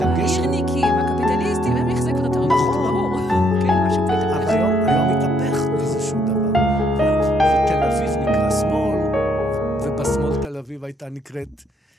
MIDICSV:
0, 0, Header, 1, 2, 480
1, 0, Start_track
1, 0, Tempo, 834492
1, 8, Time_signature, 4, 2, 24, 8
1, 1448, Tempo, 811908
1, 3848, Tempo, 853485
1, 5288, Tempo, 934579
1, 5962, End_track
2, 0, Start_track
2, 0, Title_t, "Grand piano"
2, 0, Program_c, 0, 0
2, 0, Control_c, 0, 64, 127
2, 9, Note_on_c, 0, 78, 55
2, 17, Control_c, 0, 64, 0
2, 21, Note_on_c, 0, 40, 36
2, 109, Control_c, 0, 64, 127
2, 129, Note_on_c, 0, 66, 32
2, 254, Note_on_c, 0, 61, 29
2, 318, Note_off_c, 0, 66, 0
2, 364, Note_on_c, 0, 66, 29
2, 441, Note_off_c, 0, 61, 0
2, 477, Note_on_c, 0, 80, 73
2, 484, Note_on_c, 0, 68, 30
2, 485, Note_off_c, 0, 78, 0
2, 557, Note_off_c, 0, 66, 0
2, 601, Note_on_c, 0, 66, 33
2, 605, Note_off_c, 0, 68, 0
2, 707, Note_on_c, 0, 81, 65
2, 718, Note_on_c, 0, 56, 29
2, 722, Note_off_c, 0, 80, 0
2, 797, Note_off_c, 0, 66, 0
2, 829, Note_on_c, 0, 66, 35
2, 916, Note_off_c, 0, 56, 0
2, 952, Note_off_c, 0, 40, 0
2, 955, Note_on_c, 0, 47, 35
2, 1032, Note_off_c, 0, 66, 0
2, 1087, Note_on_c, 0, 66, 34
2, 1154, Note_off_c, 0, 47, 0
2, 1207, Note_on_c, 0, 61, 31
2, 1280, Note_off_c, 0, 66, 0
2, 1331, Note_on_c, 0, 66, 35
2, 1399, Note_off_c, 0, 61, 0
2, 1437, Note_off_c, 0, 81, 0
2, 1439, Note_on_c, 0, 83, 71
2, 1448, Note_on_c, 0, 68, 26
2, 1521, Note_off_c, 0, 66, 0
2, 1561, Note_on_c, 0, 66, 35
2, 1569, Note_off_c, 0, 68, 0
2, 1683, Note_on_c, 0, 56, 27
2, 1758, Note_off_c, 0, 66, 0
2, 1798, Note_on_c, 0, 66, 33
2, 1879, Note_off_c, 0, 56, 0
2, 1909, Note_on_c, 0, 81, 64
2, 1916, Note_on_c, 0, 42, 39
2, 1924, Note_off_c, 0, 66, 0
2, 1926, Note_off_c, 0, 83, 0
2, 1939, Control_c, 0, 64, 0
2, 2035, Note_on_c, 0, 68, 34
2, 2042, Control_c, 0, 64, 127
2, 2140, Note_on_c, 0, 80, 63
2, 2152, Note_on_c, 0, 64, 31
2, 2158, Note_off_c, 0, 81, 0
2, 2233, Note_off_c, 0, 68, 0
2, 2272, Note_on_c, 0, 68, 32
2, 2350, Note_off_c, 0, 64, 0
2, 2378, Note_on_c, 0, 78, 66
2, 2390, Note_on_c, 0, 69, 27
2, 2391, Note_off_c, 0, 80, 0
2, 2468, Note_off_c, 0, 68, 0
2, 2502, Note_on_c, 0, 68, 31
2, 2515, Note_off_c, 0, 69, 0
2, 2612, Note_on_c, 0, 76, 63
2, 2621, Note_on_c, 0, 57, 32
2, 2627, Note_off_c, 0, 78, 0
2, 2700, Note_off_c, 0, 68, 0
2, 2737, Note_on_c, 0, 68, 38
2, 2820, Note_off_c, 0, 57, 0
2, 2843, Note_on_c, 0, 78, 72
2, 2846, Note_off_c, 0, 42, 0
2, 2859, Note_on_c, 0, 49, 33
2, 2863, Note_off_c, 0, 76, 0
2, 2938, Note_off_c, 0, 68, 0
2, 2978, Note_on_c, 0, 68, 36
2, 3059, Note_off_c, 0, 49, 0
2, 3089, Note_on_c, 0, 64, 27
2, 3179, Note_off_c, 0, 68, 0
2, 3225, Note_on_c, 0, 68, 33
2, 3294, Note_off_c, 0, 64, 0
2, 3342, Note_on_c, 0, 69, 29
2, 3422, Note_off_c, 0, 68, 0
2, 3463, Note_on_c, 0, 68, 29
2, 3469, Note_off_c, 0, 69, 0
2, 3581, Note_off_c, 0, 78, 0
2, 3589, Note_on_c, 0, 57, 29
2, 3665, Note_off_c, 0, 68, 0
2, 3714, Note_on_c, 0, 68, 31
2, 3791, Note_off_c, 0, 57, 0
2, 3831, Note_on_c, 0, 77, 66
2, 3839, Note_on_c, 0, 37, 40
2, 3842, Note_off_c, 0, 68, 0
2, 3857, Control_c, 0, 64, 0
2, 3940, Control_c, 0, 64, 127
2, 3970, Note_on_c, 0, 68, 32
2, 4077, Note_off_c, 0, 77, 0
2, 4082, Note_on_c, 0, 75, 62
2, 4089, Note_on_c, 0, 63, 29
2, 4158, Note_off_c, 0, 68, 0
2, 4198, Note_on_c, 0, 68, 33
2, 4276, Note_off_c, 0, 63, 0
2, 4311, Note_on_c, 0, 79, 79
2, 4319, Note_off_c, 0, 75, 0
2, 4322, Note_on_c, 0, 70, 28
2, 4388, Note_off_c, 0, 68, 0
2, 4439, Note_off_c, 0, 70, 0
2, 4441, Note_on_c, 0, 68, 32
2, 4545, Note_on_c, 0, 77, 53
2, 4552, Note_off_c, 0, 79, 0
2, 4554, Note_on_c, 0, 58, 28
2, 4631, Note_off_c, 0, 68, 0
2, 4683, Note_on_c, 0, 68, 31
2, 4749, Note_off_c, 0, 58, 0
2, 4774, Note_off_c, 0, 37, 0
2, 4793, Note_off_c, 0, 77, 0
2, 4801, Note_on_c, 0, 75, 62
2, 4810, Note_on_c, 0, 44, 31
2, 4875, Note_off_c, 0, 68, 0
2, 4930, Note_on_c, 0, 68, 31
2, 4999, Note_off_c, 0, 44, 0
2, 5047, Note_on_c, 0, 63, 25
2, 5120, Note_off_c, 0, 68, 0
2, 5170, Note_on_c, 0, 68, 32
2, 5239, Note_off_c, 0, 63, 0
2, 5286, Note_on_c, 0, 73, 55
2, 5287, Note_off_c, 0, 75, 0
2, 5296, Note_on_c, 0, 70, 24
2, 5357, Note_off_c, 0, 68, 0
2, 5405, Note_off_c, 0, 70, 0
2, 5415, Note_on_c, 0, 68, 24
2, 5526, Note_on_c, 0, 58, 24
2, 5597, Note_off_c, 0, 68, 0
2, 5639, Note_on_c, 0, 68, 24
2, 5716, Note_off_c, 0, 58, 0
2, 5755, Note_on_c, 0, 70, 50
2, 5761, Note_off_c, 0, 68, 0
2, 5761, Note_off_c, 0, 73, 0
2, 5766, Note_on_c, 0, 37, 30
2, 5773, Control_c, 0, 64, 0
2, 5880, Control_c, 0, 64, 127
2, 5888, Note_on_c, 0, 68, 27
2, 5962, Note_off_c, 0, 37, 0
2, 5962, Note_off_c, 0, 68, 0
2, 5962, Note_off_c, 0, 70, 0
2, 5962, End_track
0, 0, End_of_file